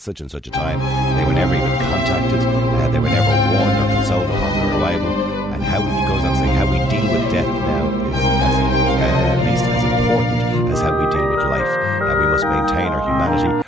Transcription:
0.52 C2 C3 C4 D#4 G4 C5 G5
0.75 C4
0.81 G#5
0.96 D#4
1.10 G5
1.17 C5
1.38 D#4 F5
1.60 C5
1.80 A#1 A#2 E4 E5
2.02 C4
2.22 E4 C5
2.44 C5
2.64 E4
2.85 C5
3.05 G#1 G#2 C4 F4 C5 F5
3.27 C4
3.33 G5
3.47 F4
3.61 F5
3.68 C5
3.88 F4 F5
4.10 C5
4.30 G1 G2 G3 D4 G4 B4 D#5
4.54 D4
4.74 G4 B4 D5
4.97 B4
5.02 C5
5.32 B4
5.40 B4
5.60 C2 C3 D#4 C5 G5
5.83 D#4
5.90 G#5
6.04 G4
6.19 G5
6.26 C5
6.46 D#5 F5
6.68 C5
6.88 A#1 A#2 G3 E4 G4 E5
7.10 E4
7.30 G4 C5
7.51 C5
7.72 E5
7.93 C5
8.12 C2 C3 D#4 A#4 C5 G5
8.35 D#4
8.40 G#5
8.55 G4
8.69 G5
8.77 A#4
8.86 F5
8.97 C3 F3 F4 A4 D#5
9.19 F4 A4
9.40 A#1 A#2 A#4 D5 F5
9.63 D4
9.85 F4
10.06 A#4
10.28 D5
10.50 D#3 F4 A#4
10.58 A#3
10.62 D#4
10.67 A#4
10.72 D#3 G4 G5 D#6
11.15 G3 A#5
11.37 A#4
11.58 F3 C5 D6
11.82 G2
11.86 A#3
11.91 D#4
11.95 A#4
12.00 G3 A#4 A#5 D#6
12.42 A#3 D#4 G5 D#6
12.64 G5
12.84 G#3 F5 C6
13.05 A#2 C4 D#5
13.13 A#3
13.18 F4
13.22 D4 A#4
13.27 A#3 G5 A#5
13.47 F5

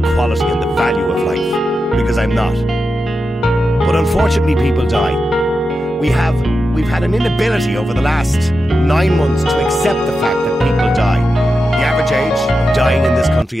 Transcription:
Already playing: D#2 D#3 F#3 C#4 F4 A#4
0.03 A#3 A#4
0.40 C#2 F#4 G#4
0.77 F#3 A#3 C#4 A#4 F5
1.15 B3 F#4
1.36 C#4
1.53 B1 A#3 G#4
1.92 A#1 A#2 G#3 C#4 F4 A#4
2.31 G#3
2.69 F4
3.07 G#3
3.43 A#1 C#4 A#4
3.80 E2 G#3 G#4
4.18 D#2 D#3 F#3 C#4 A#4 F5
4.56 A#3 F#4
4.94 C#2 F#4 G#4
5.32 A#3 A#4
5.70 C#4
6.07 B1 A#3
6.44 A#1 A#2 G#3 C#4 F4
6.83 G#3
7.20 F4
7.57 G#3 C#4 F4
7.96 A#1 C#4
8.34 E2 G#3
8.70 D#2 D#3 F#3 C#4 F#4 C#5 F5 D#6
9.08 A#3 G#4
9.46 C#2 F#4 A#4
9.66 G#4
9.84 A#3
10.22 C#4 A#4
10.60 B1 F#3 A#3 C#4 B4 F5
10.79 F#5
10.96 A#1 A#2 G#3 C#4 F4 A#4 F5 G#5 C#6
11.35 G#3 D#5
11.73 F4 F5
11.92 D#5
12.10 G#3
12.31 C#5
12.49 A#1 C#4 F5
12.67 D#5
12.86 E2 G#3 C#5
13.05 D#5
13.22 D#2 D#3 F#3 C#4 F#4 C#5 F5 D#6

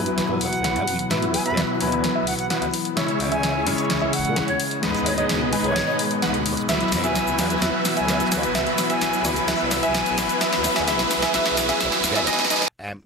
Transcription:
Already playing: B2 E3 F#3 B3 E4 F#4 B4 G#5, riser
0.06 closed hi-hat
0.18 snare, closed hi-hat
0.29 F#3 B3 E4 B4 E5
0.41 F#5, open hi-hat
0.53 closed hi-hat
0.64 F#3 B3 E4 B4 F#5, snare, closed hi-hat
0.76 closed hi-hat
0.88 open hi-hat
0.99 closed hi-hat
1.09 F#3 B3 E4 B4 E5, snare, closed hi-hat
1.22 closed hi-hat
1.34 G#5, open hi-hat
1.46 F#3 B3 E4 B4 E5 B5, closed hi-hat
1.57 snare, closed hi-hat
1.79 F#3 B3 E4 B4 G#5, open hi-hat
1.92 closed hi-hat
2.04 snare, closed hi-hat
2.15 F#3 B3 E4 B4 E5
2.27 F#5, open hi-hat
2.39 F#5, closed hi-hat
2.50 F#3 B3 E4 B4 F#5, snare, closed hi-hat
2.62 closed hi-hat
2.74 open hi-hat
2.85 closed hi-hat
2.96 C#3 G#3 C#4 E4 G#4 C#5 E5, snare, closed hi-hat
3.08 closed hi-hat
3.20 open hi-hat
3.32 G#3 C#4 E4 C#5 E5 G#5, closed hi-hat
3.43 snare, closed hi-hat
3.65 C#3 G#3 C#4 E4 C#5 G#5, open hi-hat
3.78 closed hi-hat
3.90 snare, closed hi-hat
4.01 G#3 C#4 E4 C#5 E5
4.13 F#5, open hi-hat
4.25 closed hi-hat
4.36 G#3 C#4 E4 C#5 F#5, snare, closed hi-hat
4.48 C#5, closed hi-hat
4.60 open hi-hat
4.71 closed hi-hat
4.82 G#2 B2 D#3 G#3 B3 D#4 G#4 B4 D#5, snare, closed hi-hat
4.95 closed hi-hat
5.06 C#5, open hi-hat
5.18 G#3 B3 D#4 B4 C#5 D#5, closed hi-hat
5.29 snare, closed hi-hat
5.51 G#2 G#3 B3 D#4 B4 G#5, open hi-hat
5.64 C#5, closed hi-hat
5.76 snare, closed hi-hat
5.87 G#3 B3 D#4 B4 D#5
5.99 open hi-hat
6.11 closed hi-hat
6.22 G#3 B3 D#4 B4 F#5, snare, closed hi-hat
6.34 closed hi-hat
6.46 open hi-hat
6.57 closed hi-hat
6.68 E3 F#3 B3 E4 F#4 B4 E5, snare, closed hi-hat, shaker
6.81 closed hi-hat
6.92 snare, open hi-hat, shaker
7.04 F#3 B3 E4 B4 E5 G#5, closed hi-hat, shaker
7.15 snare, closed hi-hat, shaker
7.27 shaker
7.37 F#3 B3 E4 B4 G#5, snare, open hi-hat, shaker
7.50 closed hi-hat, shaker
7.61 F#3 B3 E4 B4 E5, snare, closed hi-hat, shaker
7.85 snare, open hi-hat, shaker
7.97 F#3 B3 E4 B4 E5 G#5, closed hi-hat, shaker
8.08 snare, closed hi-hat, shaker
8.20 closed hi-hat, shaker
8.30 F#3 B3 E4 B4 G#5, snare, open hi-hat, shaker
8.43 closed hi-hat, shaker
8.54 F#3 B3 E4 B4 E5, snare, closed hi-hat, shaker
8.67 closed hi-hat
8.78 snare, open hi-hat, shaker
8.90 F#3 B3 E4 B4 E5 G#5, closed hi-hat, shaker
9.01 snare, closed hi-hat, shaker
9.13 shaker
9.23 F#3 B3 E4 B4 G#5, snare, open hi-hat, shaker
9.36 closed hi-hat, shaker
9.47 F#3 B3 E4 B4 E5, snare, closed hi-hat, shaker
9.71 snare, open hi-hat, shaker
9.83 F#3 B3 E4 B4 E5 G#5, closed hi-hat, shaker
9.95 snare, closed hi-hat, shaker
10.06 closed hi-hat, shaker
10.16 F#3 B3 E4 B4 G#5, snare, open hi-hat, shaker
10.29 closed hi-hat, shaker
10.40 C#3 F#3 G#3 B3 E4 G#4 B4 E5, snare, closed hi-hat, shaker
10.53 snare, closed hi-hat
10.64 snare, open hi-hat, shaker
10.76 F#3 B3 E4 B4 E5 G#5, snare, closed hi-hat, shaker
10.86 F#3 B3 E4 B4 E5, snare, closed hi-hat, shaker
10.99 snare, shaker
11.11 snare, open hi-hat, shaker
11.22 F#3 B3 E4 B4 E5 G#5, snare, closed hi-hat, shaker
11.33 F#3 B3 E4 B4 E5, snare, closed hi-hat, shaker
11.46 snare
11.57 snare, open hi-hat, shaker
11.69 F#3 B3 E4 B4 E5 G#5, snare, closed hi-hat, shaker
11.79 F#3 B3 E4 B4 E5, snare, closed hi-hat, shaker
11.92 snare, closed hi-hat, shaker
12.04 snare, open hi-hat, shaker
12.15 F#3 B3 E4 B4 E5 G#5, snare, closed hi-hat, shaker
12.26 B2 D#3 F#3 B3 D#4 B4 D#5 G#5, snare, closed hi-hat, shaker
12.33 snare
12.39 snare, closed hi-hat, shaker
12.44 snare
12.49 F#3 B3 D#4 B4 D#5 G#5, snare, open hi-hat, shaker
12.56 snare
12.62 snare, closed hi-hat, shaker

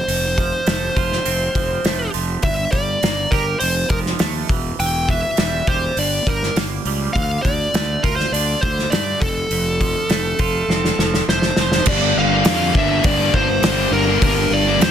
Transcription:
Already playing: C5
0.08 F1 F2, open hi-hat
0.38 F3, kick, open hi-hat
0.66 F1 A3, snare, open hi-hat
0.96 F1 F4, kick, open hi-hat
1.12 snare
1.25 F1 C4, open hi-hat
1.55 F1 F3, kick, open hi-hat
1.84 F1 A3, snare, open hi-hat
2.14 F1 F3, open hi-hat
2.42 G1 G2 E5, kick, open hi-hat
2.72 G1 G3 D5, kick, open hi-hat
3.03 G1 A#3, snare, open hi-hat
3.31 G1 G4 A#4, kick, open hi-hat
3.59 F1 F2 C5, open hi-hat
3.89 F1 F3 A#4, kick, open hi-hat
4.06 snare
4.19 D#2 A3, snare, open hi-hat
4.49 E1 E3, kick, open hi-hat
4.79 E1 E3 G5, open hi-hat
5.09 E3 E5, kick, open hi-hat
5.37 E1 G3, snare, open hi-hat
5.67 E1 G4 C5, kick, open hi-hat
5.97 G1 G2 D5, open hi-hat
6.27 G1 G3 A#4, kick, open hi-hat
6.43 snare
6.56 G1 A#3, snare, open hi-hat
6.85 C#2 G3, open hi-hat
7.13 D2 D3 F5, kick, open hi-hat
7.42 D2 D3 D5, kick, open hi-hat
7.74 D2 A3, snare, open hi-hat
8.03 D2 F4 A#4, kick, open hi-hat
8.16 C5, snare
8.32 D2 D4 D5, open hi-hat
8.61 D2 D3 C5, kick, open hi-hat
8.79 snare
8.90 G2 A3 D5, snare, open hi-hat
9.20 F1 F2 A4, kick, open hi-hat
9.50 F1 F2, open hi-hat
9.81 F3, kick, open hi-hat
10.09 F1 A3, snare, open hi-hat
10.39 F1 F4, kick, open hi-hat
10.68 F1 C4, snare
10.85 snare
10.98 F1 F3, snare
11.14 snare
11.28 F1 A3 C5, snare
11.42 snare
11.56 F1 F3, snare
11.72 snare
11.86 G1 G2 D3 G3 D5, kick, crash
11.90 A#3 D4
12.02 muted overdriven electric guitar stroke
12.15 G1 D3 G3 A#3 D4 F5
12.32 G3 A#3 D4
12.45 F2 G2 D3 G3 A#3 D4, snare, open hi-hat
12.75 G1 D3 G3 A#3 D4 E5, kick
12.89 G3 A#3 D4
13.04 G1 D5, kick, open hi-hat
13.19 G3 A#3 D4
13.33 G1 D3 G3 A#3 D4 C5, kick
13.47 G3 A#3 D4, muted overdriven electric guitar stroke
13.62 G1 G2 D3 G3 A#3 D4, snare, open hi-hat
13.78 G3 A#3 D4
13.91 G1 D3 G3 A#3 D4 A#4
14.08 G3 A#3 D4
14.22 G1 G2 D3 G3 A#3 D4 A#4, kick, open hi-hat
14.37 muted overdriven electric guitar stroke
14.50 G1 D3 G3 A#3 D4 D5
14.65 G3 A#3 D4
14.79 F2 G2 D3 G3 A#3 D4 C5, snare, open hi-hat

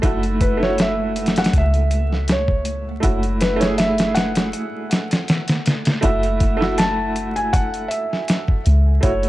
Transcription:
Already playing: A3
0.02 F#1 A3 E4 F#4, kick, closed hi-hat
0.23 closed hi-hat
0.41 B4, kick, closed hi-hat
0.57 A3 E4
0.63 F#4 C#5, snare
0.78 E5, snare, closed hi-hat
1.16 closed hi-hat
1.26 snare, closed hi-hat
1.36 F#5, snare, closed hi-hat
1.44 snare, closed hi-hat
1.53 C#2, kick, closed hi-hat
1.58 E5
1.74 closed hi-hat
1.91 closed hi-hat
2.13 snare
2.28 snare, closed hi-hat
2.32 C#5
2.48 kick
2.65 closed hi-hat
3.00 F#1 A3 E4 F#4, kick, closed hi-hat
3.23 closed hi-hat
3.41 B4, snare, closed hi-hat
3.56 A3 E4 C#5
3.61 G#4, snare, closed hi-hat
3.78 E5, snare, closed hi-hat
3.98 snare, closed hi-hat
4.15 F#5, snare, closed hi-hat
4.35 snare, closed hi-hat
4.53 closed hi-hat
4.91 snare, closed hi-hat
5.11 snare, closed hi-hat
5.28 snare, closed hi-hat
5.48 snare, closed hi-hat
5.66 snare, closed hi-hat
5.85 snare, closed hi-hat
6.01 F#1 A3 E4 F#4 E5, kick, closed hi-hat
6.23 closed hi-hat
6.40 kick, closed hi-hat
6.57 A3 E4
6.62 F#4, snare
6.78 A5, snare, closed hi-hat
7.16 closed hi-hat
7.36 G#5, closed hi-hat
7.53 F#5, kick, closed hi-hat
7.74 closed hi-hat
7.88 E5, closed hi-hat
8.13 snare
8.28 snare, closed hi-hat
8.48 kick
8.66 C#2, closed hi-hat
9.01 F#1 A3 E4 F#4 C#5, kick, closed hi-hat
9.23 closed hi-hat

